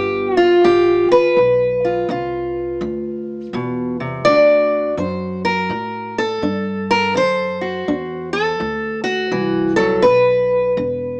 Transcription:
0.00 0.63 G1 medium
0.00 0.60 D3 medium
0.00 1.34 B3 medium
0.00 0.36 F4 medium
0.00 0.39 G4 loud
0.37 0.39 F4 medium
0.37 0.63 F4 loud
0.64 1.07 A1 medium
0.64 1.32 D3 medium
0.64 1.10 G4 medium
1.10 4.00 B4 loud
1.10 muted upright bass stroke soft
1.37 2.07 B1 medium
1.37 2.04 G2 medium
1.85 2.10 F4 soft
2.09 2.79 C2 medium
2.09 2.76 D3 medium
2.09 4.23 F4 soft
2.81 3.51 D2 medium
2.81 3.48 D3 medium
3.53 4.23 E2 medium
3.53 4.00 B2 medium
4.00 4.26 C3 medium
4.25 4.96 D2 medium
4.25 4.93 D3 medium
4.25 4.98 D4 soft
4.25 6.17 F#4 soft
4.25 4.97 D5 loud
4.97 5.68 F#2 medium
4.97 5.65 D4 medium
4.97 5.44 C5 soft
5.45 6.16 A#4 medium
5.70 6.40 A2 medium
5.70 6.37 A2 medium
6.18 7.61 A4 medium
6.42 7.12 G2 medium
6.42 7.10 D4 medium
6.91 7.16 A#4 loud
7.15 7.85 F#2 medium
7.15 7.82 D3 medium
7.15 8.61 C5 loud
7.61 8.33 F#4 soft
7.88 8.58 E2 medium
7.88 8.55 D4 medium
8.33 9.03 A4 medium
8.60 9.30 D2 medium
8.60 9.27 A2 medium
9.04 9.76 F#4 medium
9.31 10.02 C2 medium
9.31 9.78 E3 medium
9.76 10.05 F#3 medium
9.76 10.04 A4 loud
10.02 10.75 B1 medium
10.02 10.72 G2 medium
10.02 11.19 B4 loud
10.77 11.19 E1 medium
10.77 11.19 D3 medium

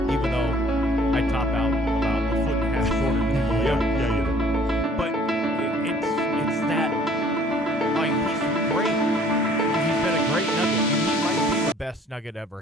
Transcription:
0.00 0.11 C#4 medium
0.00 4.80 C#4 medium
0.00 4.80 E4 medium
0.00 0.11 F#4 medium
0.00 0.09 A4 medium
0.00 4.80 C#5 medium
0.08 4.81 A1 medium
0.08 4.80 A3 medium
0.08 0.17 A4 medium
0.24 0.38 E4 medium
0.38 0.47 C#4 medium
0.53 0.62 E4 medium
0.68 0.82 C#4 medium
0.83 0.91 E4 medium
0.98 1.06 A4 medium
1.13 1.27 E4 medium
1.28 1.36 C#4 medium
1.42 1.51 E4 medium
1.58 1.72 C#4 medium
1.72 1.81 E4 medium
1.87 1.95 A4 medium
2.02 2.16 E4 medium
2.17 2.25 C#4 medium
2.32 2.40 E4 medium
2.46 2.60 C#4 medium
2.61 2.70 E4 medium
2.76 2.84 A4 medium
2.91 3.05 E4 medium
3.06 3.14 C#4 medium
3.21 3.29 E4 medium
3.36 3.50 C#4 medium
3.50 3.59 E4 medium
3.66 3.74 A4 medium
3.80 3.94 E4 medium
3.95 4.03 C#4 medium
4.10 4.18 E4 medium
4.25 4.39 C#4 medium
4.40 4.48 E4 medium
4.54 4.63 A4 medium
4.69 4.83 E4 medium
4.84 11.72 D2 medium
4.84 11.72 A3 medium
4.84 11.72 D4 medium
4.84 4.98 D4 medium
4.84 11.72 E4 medium
4.84 9.55 D5 medium
4.84 riser medium
4.99 5.07 E4 medium
5.14 5.22 A4 medium
5.28 5.43 E4 medium
5.43 5.52 D4 medium
5.58 5.67 E4 medium
5.73 5.87 D4 medium
5.88 5.97 E4 medium
6.03 6.11 A4 medium
6.18 6.32 E4 medium
6.33 6.41 D4 medium
6.47 6.56 E4 medium
6.62 6.76 D4 medium
6.77 6.85 E4 medium
6.92 7.00 A4 medium
7.07 7.21 E4 medium
7.22 7.30 D4 medium
7.36 7.45 E4 medium
7.51 7.65 D4 medium
7.66 7.74 E4 medium
7.81 7.89 A4 medium
7.96 8.10 E4 medium
8.11 8.19 D4 medium
8.26 8.34 E4 medium
8.41 8.55 D4 medium
8.56 8.64 E4 medium
8.71 8.79 A4 medium
8.85 8.99 E4 loud
9.00 9.08 D4 medium
9.15 9.23 E4 medium
9.30 9.44 D4 medium
9.45 9.53 E4 medium
9.59 9.68 A4 medium
9.59 11.72 E5 medium
9.74 9.88 E4 loud
9.89 9.97 D4 medium
10.04 10.12 E4 medium
10.18 10.33 D4 medium
10.34 10.42 E4 medium
10.48 10.57 A4 medium
10.63 10.77 E4 medium
10.78 10.86 D4 medium
10.93 11.01 E4 medium
11.07 11.22 D4 medium
11.22 11.31 E4 medium
11.37 11.46 A4 medium
11.52 11.66 E4 medium
11.67 11.72 D4 medium

